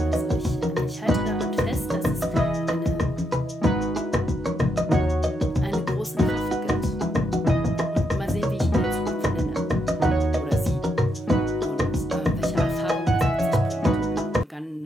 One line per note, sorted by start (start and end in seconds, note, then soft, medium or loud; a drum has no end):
0.00 0.17 D#2 loud
0.00 1.05 D#3 medium
0.00 1.06 D#4 medium
0.00 1.07 F#4 medium
0.00 1.08 C#5 medium
0.13 0.26 B4 medium
0.13 0.25 D#5 medium
0.13 high conga medium
0.13 shaker medium
0.31 0.41 A#4 medium
0.31 0.41 C#5 medium
0.31 kick loud
0.31 shaker medium
0.45 kick loud
0.45 low conga medium
0.45 shaker medium
0.63 0.73 F#4 medium
0.63 0.73 A#4 medium
0.63 high conga medium
0.63 shaker soft
0.77 0.90 F#4 medium
0.77 0.89 A#4 medium
0.77 cross-stick medium
0.77 low conga medium
0.77 shaker soft
0.94 shaker medium
1.06 1.44 G#1 loud
1.06 2.33 G#3 medium
1.06 2.33 D#4 medium
1.06 2.34 F#4 medium
1.06 1.22 G#4 medium
1.06 1.21 B4 medium
1.06 kick loud
1.06 shaker medium
1.11 2.35 B4 medium
1.26 shaker medium
1.41 1.53 E4 medium
1.41 1.53 G#4 medium
1.41 shaker medium
1.58 1.92 F#1 medium
1.58 1.69 G#4 medium
1.58 1.68 B4 medium
1.58 cross-stick loud
1.58 shaker medium
1.73 kick medium
1.73 shaker medium
1.90 2.01 A#4 medium
1.90 2.00 C#5 medium
1.90 high conga medium
1.90 shaker medium
2.04 2.38 G#1 medium
2.04 cross-stick medium
2.04 high conga medium
2.04 low conga medium
2.04 shaker medium
2.22 2.33 B4 medium
2.22 2.32 D#5 medium
2.22 high conga medium
2.22 shaker medium
2.34 2.72 E1 loud
2.34 3.60 E3 medium
2.34 3.61 E4 medium
2.34 3.62 G#4 medium
2.34 2.49 B4 medium
2.34 2.49 E5 medium
2.34 kick loud
2.34 low conga medium
2.34 shaker medium
2.39 3.63 D#5 medium
2.54 shaker soft
2.68 2.81 B4 medium
2.68 2.81 D#5 medium
2.68 cross-stick medium
2.68 high conga medium
2.68 shaker medium
2.86 kick loud
2.86 shaker medium
3.00 kick loud
3.00 cross-stick medium
3.00 low conga medium
3.00 shaker medium
3.18 high conga medium
3.18 shaker soft
3.32 3.45 G#4 medium
3.32 3.45 B4 medium
3.32 low conga medium
3.32 shaker soft
3.49 shaker medium
3.62 4.00 G#1 loud
3.62 4.88 G#3 medium
3.62 4.89 D#4 medium
3.62 4.90 F#4 medium
3.62 3.77 G#4 medium
3.62 3.76 B4 medium
3.62 kick loud
3.62 shaker medium
3.67 4.90 B4 medium
3.82 shaker medium
3.96 4.09 E4 medium
3.96 4.08 G#4 medium
3.96 shaker medium
4.13 4.47 F#1 loud
4.13 4.24 G#4 medium
4.13 4.24 B4 medium
4.13 cross-stick loud
4.13 shaker medium
4.28 kick medium
4.28 shaker medium
4.46 4.56 A#4 medium
4.46 4.56 C#5 medium
4.46 high conga medium
4.46 shaker medium
4.59 4.83 G#1 medium
4.59 cross-stick medium
4.59 high conga medium
4.59 low conga medium
4.59 shaker soft
4.77 4.88 B4 medium
4.77 4.88 D#5 medium
4.77 high conga medium
4.77 shaker medium
4.89 5.27 D#2 loud
4.89 6.15 D#3 medium
4.89 6.16 D#4 medium
4.89 6.17 F#4 medium
4.89 5.05 D#5 medium
4.89 5.04 F#5 medium
4.89 kick loud
4.89 low conga medium
4.89 shaker medium
4.94 6.18 C#5 medium
5.09 shaker soft
5.23 5.37 B4 medium
5.23 5.36 D#5 medium
5.23 high conga medium
5.23 shaker medium
5.41 5.52 A#4 medium
5.41 5.51 C#5 medium
5.41 kick medium
5.41 shaker medium
5.55 kick loud
5.55 low conga medium
5.55 shaker medium
5.73 5.84 F#4 medium
5.73 5.83 A#4 medium
5.73 high conga medium
5.73 shaker medium
5.87 6.00 F#4 medium
5.87 6.00 A#4 medium
5.87 cross-stick medium
5.87 low conga medium
5.87 shaker soft
6.05 shaker medium
6.17 6.55 G#1 loud
6.17 7.43 G#3 medium
6.17 7.44 D#4 medium
6.17 6.32 D#4 medium
6.17 7.45 F#4 medium
6.17 6.32 G#4 medium
6.17 kick loud
6.17 shaker medium
6.22 6.28 A#4 medium
6.28 7.49 B4 medium
6.37 shaker soft
6.51 6.64 D#4 medium
6.51 6.64 F#4 medium
6.51 shaker medium
6.69 7.02 F#1 medium
6.69 6.79 D#4 medium
6.69 6.79 F#4 medium
6.69 cross-stick loud
6.69 shaker medium
6.83 kick medium
6.83 shaker medium
7.01 7.11 E4 medium
7.01 7.11 G#4 medium
7.01 high conga medium
7.01 shaker medium
7.15 7.38 G#1 medium
7.15 cross-stick medium
7.15 high conga medium
7.15 low conga medium
7.15 shaker soft
7.32 7.43 D#4 medium
7.32 7.43 F#4 medium
7.32 high conga medium
7.32 shaker medium
7.44 7.60 E1 loud
7.44 8.71 E3 medium
7.44 8.72 E4 medium
7.44 7.60 E4 medium
7.44 7.59 G#4 medium
7.44 8.72 G#4 medium
7.44 kick loud
7.44 low conga medium
7.44 shaker medium
7.49 8.73 D#5 medium
7.64 7.75 G#1 medium
7.64 shaker soft
7.78 7.92 E4 medium
7.78 7.91 G#4 medium
7.78 cross-stick medium
7.78 high conga medium
7.78 shaker medium
7.96 8.07 E1 medium
7.96 kick loud
7.96 shaker medium
8.10 kick medium
8.10 cross-stick medium
8.10 low conga medium
8.10 shaker medium
8.28 8.39 F#1 medium
8.28 high conga medium
8.28 shaker soft
8.43 8.56 A#4 medium
8.43 8.55 C#5 medium
8.43 low conga medium
8.43 shaker soft
8.60 8.71 D#2 medium
8.60 shaker medium
8.72 9.10 G#1 loud
8.72 9.98 G#3 medium
8.72 9.99 D#4 medium
8.72 10.00 F#4 medium
8.72 8.88 G#4 medium
8.72 8.87 B4 medium
8.72 kick loud
8.72 shaker medium
8.77 8.83 A#4 medium
8.84 10.04 B4 medium
8.92 shaker medium
9.07 9.19 E4 medium
9.07 9.19 G#4 medium
9.07 shaker medium
9.24 9.57 F#1 loud
9.24 9.35 G#4 medium
9.24 9.34 B4 medium
9.24 cross-stick loud
9.24 shaker medium
9.39 kick medium
9.39 shaker medium
9.56 9.67 A#4 medium
9.56 9.66 C#5 medium
9.56 high conga medium
9.56 shaker medium
9.70 9.93 G#1 medium
9.70 cross-stick medium
9.70 high conga medium
9.70 shaker soft
9.88 9.99 B4 medium
9.88 9.98 D#5 medium
9.88 high conga medium
9.88 shaker medium
10.00 10.38 D#2 medium
10.00 11.26 D#3 medium
10.00 11.27 D#4 medium
10.00 11.28 F#4 medium
10.00 10.15 D#5 medium
10.00 10.15 F#5 medium
10.00 kick loud
10.00 low conga medium
10.00 shaker medium
10.05 10.11 B4 medium
10.11 11.32 C#5 medium
10.20 shaker soft
10.34 10.47 B4 medium
10.34 10.47 D#5 medium
10.34 shaker medium
10.52 10.62 A#4 medium
10.52 10.62 C#5 medium
10.52 kick loud
10.52 mid tom medium
10.52 shaker medium
10.66 kick medium
10.66 low conga medium
10.66 shaker medium
10.84 10.94 F#4 medium
10.84 10.94 A#4 medium
10.84 high conga medium
10.84 shaker medium
10.98 11.11 F#4 medium
10.98 11.10 A#4 medium
10.98 cross-stick medium
10.98 mid tom medium
10.98 low conga medium
10.98 shaker soft
11.15 shaker medium
11.27 11.66 G#1 loud
11.27 12.54 G#3 medium
11.27 12.55 D#4 medium
11.27 12.55 F#4 medium
11.27 11.43 G#4 medium
11.27 11.42 B4 medium
11.27 kick loud
11.27 shaker medium
11.32 12.56 B4 medium
11.47 shaker soft
11.62 11.75 E4 medium
11.62 11.74 G#4 medium
11.62 shaker medium
11.79 12.13 F#1 medium
11.79 11.90 G#4 medium
11.79 11.90 B4 medium
11.79 cross-stick loud
11.79 shaker medium
11.94 kick medium
11.94 shaker medium
12.11 12.22 A#4 medium
12.11 12.21 C#5 medium
12.11 high conga medium
12.11 shaker medium
12.25 12.59 G#1 medium
12.25 cross-stick medium
12.25 high conga medium
12.25 shaker soft
12.43 12.54 B4 medium
12.43 12.53 D#5 medium
12.43 high conga medium
12.43 shaker medium
12.55 12.93 E1 loud
12.55 13.81 E3 medium
12.55 13.82 E4 medium
12.55 13.83 G#4 medium
12.55 12.70 B4 medium
12.55 12.70 E5 medium
12.55 kick loud
12.55 low conga medium
12.55 shaker medium
12.60 13.84 D#5 medium
12.75 shaker soft
12.89 13.02 B4 medium
12.89 13.02 D#5 medium
12.89 13.06 G#5 medium
12.89 cross-stick medium
12.89 shaker medium
13.07 13.20 F#5 medium
13.07 kick loud
13.07 mid tom medium
13.07 shaker medium
13.21 13.38 E5 medium
13.21 kick loud
13.21 cross-stick medium
13.21 low conga medium
13.21 shaker medium
13.39 13.82 C#5 medium
13.39 high conga medium
13.39 shaker medium
13.53 13.66 G#4 medium
13.53 13.66 B4 medium
13.53 mid tom medium
13.53 low conga medium
13.53 shaker soft
13.70 shaker medium
13.83 14.21 G#1 loud
13.83 14.43 G#3 medium
13.83 14.43 D#4 medium
13.83 14.43 F#4 medium
13.83 13.98 G#4 medium
13.83 13.98 B4 medium
13.83 kick loud
13.83 shaker medium
13.88 14.43 B4 medium
14.03 shaker medium
14.17 14.30 E4 medium
14.17 14.29 G#4 medium
14.17 shaker medium
14.34 14.43 F#1 loud
14.34 14.43 G#4 medium
14.34 14.43 B4 medium
14.34 cross-stick loud
14.34 shaker medium